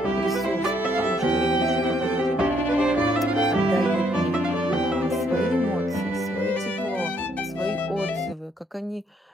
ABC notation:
X:1
M:6/8
L:1/16
Q:3/8=102
K:C
V:1 name="Violin"
E12 | C12 | D6 F6 | E6 D6 |
C12 | D4 c2 d2 e f g2 | a2 g2 e2 e2 d e f2 |]
V:2 name="Viola"
G3 B c2 d2 e f e2 | g8- g2 z2 | G3 B c2 d2 e f g2 | G3 B c2 d2 e f d2 |
g2 e d c2 B2 A G A2 | B8- B2 z2 | z6 A6 |]
V:3 name="Cello"
E6 A6 | G6 E2 A2 G2 | D12 | E6 F6 |
G6 A6 | B8- B z3 | E,12 |]
V:4 name="Grand piano"
C,,2 G2 e2 G2 C2 G2 | E,,2 G2 e2 G2 C2 G2 | B,,,2 D2 [Gd]2 A,,2 C2 [Af]2 | G,,2 B,2 [Be]2 F,,2 D2 [Ad]2 |
E,,2 C2 [ce]2 F,,2 C2 [Ad]2 | G,,2 G2 d2 G2 B,2 G2 | C,, C G e c g e' g e G C G,, |]